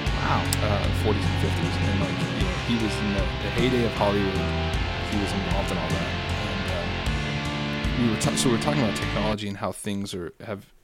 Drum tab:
CC |------------|x-----------|------------|x-----------|
RD |x-x-x-------|x-x-x-x-x-x-|x-x-x-x-x-x-|--x-x-x-x-x-|
SD |------oooooo|------o-----|------o-----|------o-----|
BD |o---o-------|o---o-------|o---o-------|o---o-------|